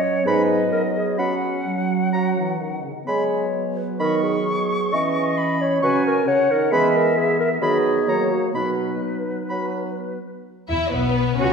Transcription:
0.00 1.49 F#3 medium
0.00 0.23 C#4 soft
0.00 0.28 C#5 soft
0.00 0.25 C#5 medium
0.25 0.64 G#2 medium
0.25 1.49 B3 soft
0.25 0.71 B4 medium
0.25 1.21 D#5 medium
0.25 0.43 B5 soft
0.73 0.83 A#4 medium
0.95 1.20 G#4 medium
1.18 1.58 F#3 soft
1.18 2.60 C#4 medium
1.18 2.84 F#5 soft
1.18 1.35 B5 soft
1.66 2.33 F#3 soft
2.13 2.53 F#3 soft
2.13 2.30 A#5 soft
2.37 2.60 E3 soft
2.60 2.83 D#3 soft
2.84 2.95 C#3 soft
3.07 4.89 F#3 soft
3.07 3.46 G#3 soft
3.07 4.89 B3 soft
3.07 3.79 C#5 medium
3.07 3.24 B5 soft
3.78 4.00 B4 soft
3.99 4.38 D#3 soft
3.99 4.22 A#4 medium
3.99 4.16 B5 soft
3.99 5.39 C#6 medium
4.23 4.95 G#4 medium
4.93 5.31 E3 medium
4.93 5.81 E3 soft
4.93 5.80 C#4 soft
4.93 5.63 D#5 medium
4.93 5.09 C#6 soft
5.37 5.83 B5 soft
5.62 5.83 C#5 medium
5.81 6.25 C#3 medium
5.81 6.20 F#3 medium
5.81 6.25 C#4 medium
5.81 6.05 B4 medium
5.81 6.29 G#5 medium
5.81 5.98 C#6 medium
6.07 6.27 A#4 medium
6.26 6.36 C#3 medium
6.26 6.70 C#4 medium
6.26 6.53 C#5 medium
6.26 6.73 F#5 medium
6.49 6.71 D#3 medium
6.49 6.73 A#4 medium
6.72 7.60 E3 medium
6.72 7.09 G#3 medium
6.72 7.60 B3 medium
6.72 6.97 B4 medium
6.72 7.62 E5 medium
6.72 6.88 B5 medium
6.96 7.19 A#4 medium
7.17 7.39 G#4 medium
7.40 7.50 A#4 medium
7.60 8.07 D#3 soft
7.60 8.00 F#3 medium
7.60 8.07 B3 soft
7.60 8.33 G#4 medium
7.60 8.10 D#5 medium
7.60 7.78 B5 medium
8.07 8.47 F#3 soft
8.07 8.53 F#3 soft
8.07 8.54 A#3 soft
8.07 8.54 C#5 soft
8.07 8.25 A#5 soft
8.31 8.54 F#4 medium
8.54 8.94 B2 soft
8.54 10.19 F#3 soft
8.54 10.18 B3 soft
8.54 9.95 D#4 soft
8.54 10.18 B4 soft
8.54 8.71 B5 soft
9.49 9.90 F#3 soft
9.49 9.66 B5 soft
10.68 10.77 E2 soft
10.68 10.90 E4 medium
10.68 10.91 E4 soft
10.68 10.90 E5 medium
10.91 11.36 B1 soft
10.91 11.37 B3 medium
10.91 11.37 B4 medium
11.38 11.53 C#2 soft
11.38 11.53 C#4 soft
11.38 11.53 F#4 soft
11.38 11.53 C#5 medium

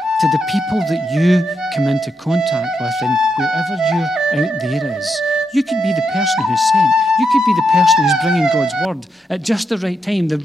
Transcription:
0.01 0.42 A5 medium
0.41 0.82 F#5 medium
0.81 1.18 E5 medium
1.16 1.55 D5 medium
1.55 1.67 F#5 medium
1.67 1.75 F#5 medium
1.74 2.04 E5 medium
2.28 2.65 E5 medium
2.63 2.74 F#5 medium
2.73 2.79 E5 medium
2.78 3.04 F#5 medium
3.02 3.41 A5 loud
3.39 3.77 F#5 medium
3.77 3.93 E5 loud
3.92 4.00 A5 medium
3.98 4.17 F#5 medium
4.16 4.35 D5 loud
4.36 4.44 D5 medium
4.43 4.51 E5 medium
4.50 4.60 D5 medium
4.59 4.66 E5 medium
4.65 4.74 D5 medium
4.72 4.82 E5 medium
4.81 4.91 D5 medium
4.89 4.98 E5 medium
4.96 5.08 D5 medium
5.07 5.16 E5 medium
5.14 5.43 D5 medium
5.67 6.10 E5 medium
6.08 6.39 F#5 loud
6.38 6.46 B5 medium
6.44 7.24 A5 loud
7.23 7.53 B5 loud
7.53 7.60 B5 medium
7.59 7.98 A5 loud
7.97 8.34 F#5 loud
8.33 8.70 E5 loud
8.71 8.85 F#5 loud

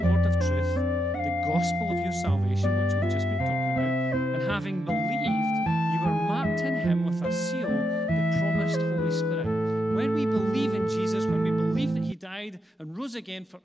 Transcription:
0.02 2.21 F2 soft
0.02 0.42 D5 medium
0.40 0.98 D4 soft
0.40 0.78 C5 soft
0.75 1.13 C4 soft
0.75 1.16 D5 soft
1.14 1.74 D4 soft
1.14 1.20 F#5 medium
1.19 2.26 F5 medium
1.52 2.12 F3 soft
1.90 2.27 F4 soft
2.26 3.36 G2 soft
2.63 3.00 B3 soft
2.63 3.04 D5 medium
3.01 3.36 B3 soft
3.01 3.36 F4 soft
3.01 3.40 E5 medium
3.39 4.47 C3 medium
3.39 3.79 F5 medium
3.76 4.12 C4 soft
3.76 4.14 E5 medium
4.12 4.47 C4 soft
4.12 4.47 E4 soft
4.12 4.50 C5 medium
4.50 5.62 D3 soft
4.88 5.24 A3 soft
4.88 5.29 F5 medium
5.25 5.61 A3 soft
5.25 5.62 D4 soft
5.25 5.68 G5 medium
5.66 6.80 E3 soft
5.66 6.06 A5 medium
6.05 6.43 G#3 soft
6.05 6.44 G#5 medium
6.43 6.80 G#3 soft
6.43 6.81 D4 soft
6.43 6.83 E5 medium
6.84 8.06 F3 soft
7.24 7.67 A3 soft
7.24 7.65 C5 medium
7.64 8.10 D5 soft
7.68 8.07 A3 soft
7.68 8.07 C4 soft
8.08 9.39 E3 soft
8.08 8.75 E5 medium
8.54 8.97 G#3 soft
8.74 8.99 C5 soft
8.98 9.40 G#3 soft
8.98 9.40 D4 soft
8.98 9.44 B4 soft
9.44 12.12 A2 soft
9.44 11.71 A4 medium
9.91 10.64 A3 soft
10.36 10.82 G3 soft
10.80 11.55 A3 soft
11.28 12.02 E3 soft
11.75 12.12 C4 soft

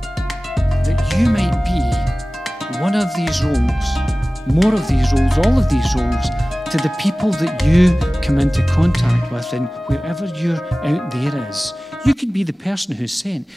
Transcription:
0.00 0.17 F4 medium
0.00 0.77 G#4 medium
0.00 1.04 C#5 medium
0.00 0.50 F5 medium
0.00 0.77 G#5 medium
0.00 shaker soft
0.17 0.29 F4 loud
0.17 kick medium
0.17 shaker soft
0.30 0.50 F4 medium
0.30 finger snap medium
0.30 shaker medium
0.44 0.63 E5 medium
0.44 shaker soft
0.50 0.59 F5 medium
0.57 1.06 F1 medium
0.57 1.25 D#4 medium
0.57 1.11 D#5 loud
0.57 kick loud
0.57 shaker soft
0.71 2.06 G4 medium
0.71 low woodblock medium
0.71 shaker soft
0.84 shaker medium
0.98 2.33 C5 medium
0.98 low woodblock medium
0.98 shaker soft
1.11 1.31 F1 medium
1.11 1.40 C5 loud
1.11 2.46 G5 medium
1.11 finger snap medium
1.11 shaker soft
1.25 1.38 D#4 medium
1.25 cajon bass medium
1.25 shaker soft
1.38 1.87 C2 medium
1.38 1.92 D#4 medium
1.38 2.46 F5 loud
1.38 shaker medium
1.53 kick loud
1.53 low woodblock medium
1.53 shaker soft
1.65 shaker soft
1.80 shaker soft
1.92 2.03 F1 medium
1.92 2.60 D#4 medium
1.92 kick loud
1.92 shaker medium
2.07 3.41 G4 medium
2.07 cajon bass medium
2.07 shaker soft
2.19 shaker soft
2.34 3.68 C5 medium
2.34 shaker soft
2.46 3.80 G5 medium
2.46 finger snap medium
2.46 shaker medium
2.60 2.72 D#4 medium
2.60 shaker soft
2.73 3.27 D#4 medium
2.73 3.29 F5 medium
2.73 shaker soft
2.88 shaker soft
3.00 cajon slap soft
3.00 shaker medium
3.15 low woodblock medium
3.15 shaker soft
3.27 3.48 F1 medium
3.27 3.95 D#4 medium
3.27 3.54 D#5 loud
3.27 finger snap medium
3.27 shaker soft
3.42 4.76 G4 medium
3.42 cajon bass medium
3.42 shaker soft
3.54 4.03 C2 medium
3.54 4.58 G5 loud
3.54 cajon slap soft
3.54 shaker medium
3.68 5.03 C5 medium
3.68 kick medium
3.68 low woodblock medium
3.68 shaker soft
3.81 5.22 G5 medium
3.81 shaker soft
3.95 4.07 D#4 loud
3.95 shaker soft
4.08 4.62 D#4 medium
4.08 kick loud
4.08 shaker medium
4.22 cajon bass medium
4.22 cajon slap medium
4.22 shaker soft
4.35 shaker soft
4.50 cajon bass medium
4.50 kick medium
4.50 shaker soft
4.62 5.30 D#4 medium
4.62 finger snap medium
4.62 shaker medium
4.77 5.22 G4 medium
4.77 shaker soft
4.83 4.91 G#5 medium
4.89 5.38 F1 loud
4.89 5.43 F5 loud
4.89 kick loud
4.89 shaker soft
5.04 6.38 C5 medium
5.04 low woodblock medium
5.04 shaker soft
5.16 6.51 G#5 medium
5.16 shaker medium
5.31 5.43 D#4 medium
5.31 low woodblock medium
5.31 shaker soft
5.43 5.64 F1 medium
5.43 5.97 D#4 medium
5.43 5.72 D#5 loud
5.43 finger snap medium
5.43 shaker soft
5.58 cajon bass medium
5.58 shaker soft
5.70 6.19 C2 medium
5.70 5.99 G#5 loud
5.70 shaker medium
5.85 kick loud
5.85 low woodblock medium
5.85 shaker soft
5.97 6.65 D#4 medium
5.97 6.50 F5 loud
5.97 shaker soft
6.12 7.47 G#4 medium
6.12 shaker soft
6.24 6.35 G#1 medium
6.24 kick loud
6.24 shaker medium
6.39 7.74 C5 medium
6.39 cajon bass medium
6.39 shaker soft
6.51 6.76 D#5 loud
6.51 7.86 G#5 medium
6.51 shaker soft
6.66 6.78 D#4 medium
6.66 shaker soft
6.78 7.32 D#4 medium
6.78 7.04 G#5 loud
6.78 finger snap medium
6.78 shaker medium
6.93 shaker soft
7.05 7.61 D#5 loud
7.05 shaker soft
7.20 low woodblock medium
7.20 shaker soft
7.32 8.01 D#4 medium
7.32 cajon slap soft
7.32 shaker medium
7.47 9.63 G#4 medium
7.47 low woodblock medium
7.47 shaker soft
7.59 7.80 F1 medium
7.59 8.01 C5 medium
7.59 finger snap medium
7.59 shaker soft
7.74 8.67 C5 medium
7.74 cajon bass medium
7.74 shaker soft
7.86 8.35 C2 medium
7.86 9.37 G#5 medium
7.86 cajon slap soft
7.86 shaker medium
8.01 8.13 D#4 loud
8.01 8.16 A#4 medium
8.01 kick loud
8.01 low woodblock medium
8.01 shaker soft
8.14 9.21 D#4 medium
8.14 8.95 C5 medium
8.14 shaker soft
8.29 shaker soft
8.41 kick medium
8.41 shaker medium
8.55 8.89 F1 loud
8.55 9.09 D#5 loud
8.55 cajon bass medium
8.55 cajon slap medium
8.55 shaker soft
8.68 8.82 C5 loud
8.68 shaker soft
8.82 10.80 C5 medium
8.82 kick medium
8.82 cajon bass medium
8.82 cajon slap medium
8.82 shaker soft
8.94 9.15 A#1 loud
8.94 finger snap medium
8.94 shaker medium
9.09 9.75 D#5 medium
9.09 shaker soft
9.21 9.90 D#4 medium
9.21 10.23 D#5 loud
9.36 10.71 F4 medium
9.63 10.98 G#4 medium
9.76 11.11 D#5 medium
9.90 10.02 D#4 medium
9.90 cajon bass medium
10.03 10.56 D#4 medium
10.23 10.31 D#5 medium
10.30 11.11 C5 medium
10.57 11.25 D#4 medium
10.71 12.06 F4 medium
10.71 cajon bass medium
10.98 12.13 G#4 medium
11.11 12.13 D#5 medium
11.25 11.37 D#4 medium
11.38 11.91 D#4 medium
11.65 cajon slap soft
11.92 12.13 D#4 medium
12.06 12.13 F4 medium
12.06 cajon bass medium

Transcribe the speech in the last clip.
that you might be one of these roles, more of these roles, all of these roles? to the people that you come into contact with and wherever you're out there is. You could be the person who's sent.